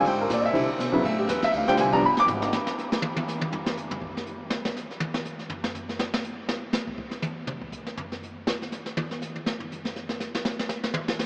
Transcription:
0.05 G#2 G5, kick, ride
0.21 A#4
0.30 A#2 D5, kick, snare, hi-hat pedal, ride
0.41 D#5, ride
0.46 E5
0.53 C3 D3 G3 C4 E4, kick, ride
0.68 muted upright bass stroke
0.79 B2, kick, snare, hi-hat pedal, ride
0.92 C#3 F#3 B3 E4
1.03 A2 E5, kick, ride
1.19 G4
1.28 E2 B4, kick, snare, hi-hat pedal, ride
1.42 E5, snare, ride
1.52 D2 E5, kick, ride
1.57 F5
1.68 D3 G3 C4 F4 G5, snare
1.77 C2 G5 G#5, kick, snare, hi-hat pedal, ride
1.92 F3 G3 B3 D4 A#5, ride
2.02 G1 B5
2.17 D6, snare
2.26 G#1, hi-hat pedal, mid tom
2.42 snare
2.53 snare
2.67 snare
2.78 snare, hi-hat pedal
2.92 snare
3.02 high tom
3.16 high tom
3.28 snare, hi-hat pedal
3.41 high tom
3.52 floor tom
3.66 snare
3.77 floor tom, hi-hat pedal
3.91 floor tom
4.02 kick
4.17 snare
4.26 hi-hat pedal
4.50 snare
4.65 snare
4.76 snare, hi-hat pedal
4.91 snare
5.00 high tom
5.14 snare
5.25 snare, hi-hat pedal
5.39 snare
5.50 floor tom
5.64 snare
5.75 floor tom, hi-hat pedal
5.89 snare
5.99 snare
6.14 snare
6.24 hi-hat pedal
6.49 snare
6.73 snare, hi-hat pedal
6.87 kick
6.98 kick
7.11 snare
7.22 hi-hat pedal, high tom
7.47 mid tom
7.62 kick
7.72 kick, hi-hat pedal
7.87 snare
7.97 floor tom
8.12 snare
8.23 hi-hat pedal
8.47 snare
8.62 snare
8.72 snare, hi-hat pedal
8.86 snare
8.97 high tom
9.11 snare
9.22 snare, hi-hat pedal
9.36 high tom
9.46 snare
9.60 floor tom
9.72 floor tom, hi-hat pedal
9.85 snare
9.96 snare
10.09 snare
10.20 snare, hi-hat pedal
10.35 snare
10.45 snare
10.59 snare
10.69 snare, hi-hat pedal
10.84 snare
10.94 high tom
11.08 snare
11.19 snare, hi-hat pedal

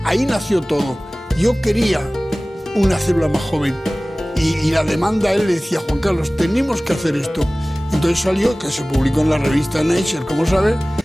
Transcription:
Already playing: A1 D3 A4
0.29 A3 F4, snare, ride
0.62 A4
0.79 A3, snare, ride
1.13 F4
1.30 C2 C3 C5, kick, ride
1.64 ride
1.81 G3 G4, snare, ride
2.14 A#4
2.32 G3, snare, ride
2.66 G4
2.83 G1 C3 C5, kick, ride
3.34 G3 G4, snare, ride
3.68 A#4
3.85 E3, snare, ride
4.18 F3
4.36 G1 G3 A#4, kick, ride
4.71 ride
4.88 D4 A#4, snare, ride
5.21 A#4
5.37 D4, snare, ride
5.72 A#4
5.89 D2 G3 A#4, kick, ride
6.39 D4 A#4, snare, ride
6.73 A#4
6.90 F3, snare, ride
7.23 E3
7.41 D2 D3 A4, kick, ride
7.76 ride
7.92 A3 F4, snare, ride
8.25 A4
8.43 A3, snare, ride
8.77 F4
8.94 A1 D3 A4, kick, ride
9.44 A3 F4, snare, ride
9.78 A4
9.96 A3, snare, ride
10.29 F4
10.47 D2 D3 A4, kick, ride
10.81 ride

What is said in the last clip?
Ahí nació todo. Yo quería una célula más joven y, la demanda él le decía, Juan Carlos, tenemos que hacer esto. Entonces salió, que se publicó en la revista Nature, como sabes,